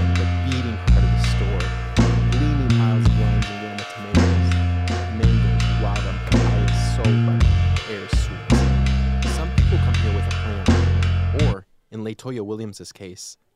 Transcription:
Already playing: F2
0.15 ride
0.51 ride
0.87 A#1, kick, ride
1.24 ride
1.60 ride
1.96 A#1, snare, ride
2.32 ride
2.69 A#2, ride
3.05 A#1, kick, ride
3.42 ride
3.78 ride
4.14 F2, snare, ride
4.51 ride
4.87 snare, ride
5.23 A#1, kick, ride
5.60 ride
5.96 ride
6.31 A#1, snare, ride
6.68 ride
7.04 A#2, ride
7.40 F1, kick, ride
7.76 ride
8.13 kick, ride
8.50 C2, snare, ride
8.86 ride
9.22 snare, ride
9.58 F1, kick, ride
9.94 ride
10.31 ride
10.66 F1, snare, ride
11.02 ride
11.39 A#1, ride

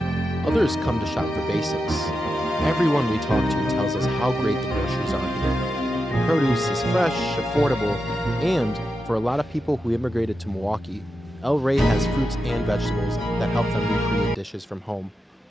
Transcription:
Already playing: F1 F2 A3 G4 C5 G5 A5 C6 A6
0.13 F2
0.47 D#2 D#3 D#4 G4 A#4 D#5 G5
0.83 D#2 D#3 G3
1.00 D#2 A#3
1.18 D#2 D#3 G4 G5
1.35 D#2 A#3
1.54 D#3
1.70 D#2 A#3
1.87 D#2 D#3 D#4 F4 F5
2.06 D#2 A#3
2.23 D#2 D#3 G3
2.41 D#2 A#3
2.58 D#2 D#3
2.76 D#2 A#3
2.96 D#3
3.11 D#2 A#3
3.28 C2 C3 D#3 D#4 G4 C5 D#5 G6
3.64 C2 C3 G3
3.81 C3 C4
3.99 C2 C3 D#3 G4 G5
4.17 C3 C4
4.37 C3
4.52 C3 C4
4.70 C2 C3 D#3 C4 F4 F5
4.88 C3 C4
5.05 C2 C3 G3
5.23 C3 C4
5.41 C2 C3 D#3
5.59 C3 C4
5.79 C3
5.95 C3 C4
6.11 A#1 A#2 F3 G#4 A#4 C#5 F5 G#5 A#6
6.48 A#1 A#2 A#3
6.66 A#2 C#4
6.83 A#1 A#2 F3
7.01 A#2 C#4
7.19 A#2
7.35 A#2 C#4
7.54 A#1 A#2 F3 A#3 A#4 A#5 F6
7.71 A#2 C#4
7.89 A#1 A#2 A#3
8.07 A#2 C#4
8.24 A#1 A#2 F3
8.42 A#2 C#4
8.60 A#2 G4 G5
8.77 A#2 C#4
8.96 F2
10.36 D#2
11.77 A#1 A#2 D#3 G#3 D#4 G#4 D#5 G#5 B5, concert bass drum, crash
12.12 A#2 D#5 G#5 B5
12.48 A#1 A#2 D#5 F5 G#5 B5 F6
12.83 A#2 D#5 G#5 B5
13.18 A#1 A#2 A#3 A#4 D#5 G#5 B5
13.53 A#3 D#5 G#5 B5
13.89 A#1 A#2 D#5 G#5 B5
14.24 A#2 D#5 G#5 B5

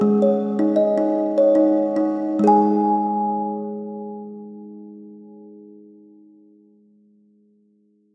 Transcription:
0.01 G#3
0.22 C#5
0.59 D#4
0.76 D#5
0.98 D#4
1.38 C#5
1.55 D#4
1.96 D#4
2.39 G#3
2.44 G#4 G#5

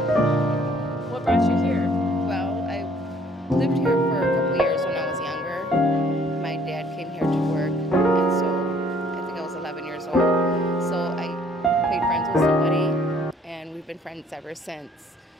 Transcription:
Already playing: A#2 D3 G#3 A#4 C5 G5
0.09 D#5
0.15 A#2 D3 G#3 D5
1.27 F#2 F3 A#3 F5
3.50 C3 C#3 F3
3.85 A#4
4.22 C5
4.60 C#5
5.71 D#3 G3 C#4 F5
7.21 D#3 G3 C#4
7.91 F#3 C#4 F4
7.97 G#4 A4
8.05 A#4
10.13 F3 C4 G4 G#4
10.19 A#4 D#5
11.64 F5
11.84 G#5
12.02 A#5
12.35 D#3 C#4 F4
12.40 G4 D#5

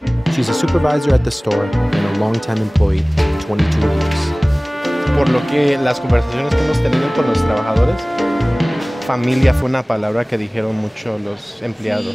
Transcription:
0.06 A#1, closed hi-hat
0.26 snare, closed hi-hat
0.48 C4 D4 A4 A#4, closed hi-hat
0.67 F1, closed hi-hat
0.90 closed hi-hat
1.09 A#1, kick, closed hi-hat
1.32 closed hi-hat
1.51 G#3 B3 D4 A#4, closed hi-hat
1.72 A#1 G#3 B3 D4 B4, closed hi-hat
1.93 snare, closed hi-hat
2.15 closed hi-hat
2.34 closed hi-hat
2.57 closed hi-hat
2.76 D#2, kick, closed hi-hat
2.98 closed hi-hat
3.18 G3 D4 F4 A4, kick, snare, closed hi-hat
3.40 muted fingered electric bass stroke, closed hi-hat
3.59 D#2, snare, closed hi-hat
3.81 G3 D4 F4 A4, closed hi-hat
4.01 closed hi-hat
4.23 closed hi-hat
4.43 D2 D4 C5 F5 A5, kick, closed hi-hat
4.65 closed hi-hat
4.84 F3 C4 D4 A4, closed hi-hat
5.05 D2 F3 C4 D4 C5, closed hi-hat
5.27 snare, closed hi-hat
5.49 closed hi-hat
5.68 closed hi-hat
5.90 closed hi-hat
6.03 C4
6.09 A#3 C5 F5, kick, closed hi-hat
6.32 closed hi-hat
6.51 A3 C4 D4 A#4, kick, closed hi-hat
6.73 A#1, closed hi-hat
6.92 A4, snare, closed hi-hat
7.15 A#3 C4 D4 A4, closed hi-hat
7.35 F1, closed hi-hat
7.57 closed hi-hat
7.76 A#1 F4 B4 G#5, kick, closed hi-hat
7.99 closed hi-hat
8.18 G#3 B3 D4 A#4, closed hi-hat
8.39 A#1 G#3 B3 D4 B4, closed hi-hat
8.60 snare, closed hi-hat
8.82 closed hi-hat
9.02 closed hi-hat
9.24 closed hi-hat
9.43 D#2 D4 G4 F5 A5, kick, closed hi-hat

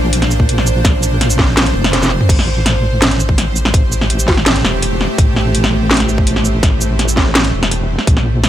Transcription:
Already playing: A#1 A#2 A#3 D4 C5
0.13 closed hi-hat
0.22 snare, closed hi-hat
0.31 shaker
0.40 kick
0.49 closed hi-hat
0.58 snare
0.67 shaker
0.85 A#1, kick, snare, closed hi-hat
1.03 closed hi-hat, shaker
1.21 snare, closed hi-hat
1.30 shaker
1.39 kick, snare
1.57 snare, closed hi-hat
1.66 closed hi-hat
1.75 F1
1.84 snare, closed hi-hat
1.93 snare, closed hi-hat
2.03 snare, shaker
2.05 snare
2.09 snare
2.21 mid tom
2.29 A1 A2, kick, closed hi-hat, crash
2.39 A3, snare
2.66 G4, snare, closed hi-hat
3.02 snare, closed hi-hat
3.11 closed hi-hat
3.20 shaker
3.29 kick
3.38 snare, closed hi-hat
3.56 shaker
3.65 snare
3.74 A1, kick, closed hi-hat
3.92 shaker
4.01 snare
4.10 closed hi-hat
4.19 shaker
4.28 kick, snare
4.37 snare
4.46 snare, closed hi-hat
4.56 closed hi-hat
4.64 E1, snare
4.82 closed hi-hat
5.01 snare
5.18 A1, kick, closed hi-hat
5.36 snare
5.55 closed hi-hat
5.64 snare
5.91 snare, closed hi-hat
5.94 closed hi-hat
5.97 snare, closed hi-hat
6.00 closed hi-hat
6.09 shaker
6.18 kick
6.27 closed hi-hat
6.36 snare
6.45 shaker
6.63 A1, kick, snare, closed hi-hat
6.81 shaker
6.99 snare, closed hi-hat
7.08 shaker
7.17 kick, snare
7.35 snare, closed hi-hat
7.44 closed hi-hat
7.54 E1
7.63 snare, closed hi-hat
7.71 closed hi-hat
7.99 snare
8.07 A#1, kick, closed hi-hat
8.17 snare
8.44 snare, closed hi-hat

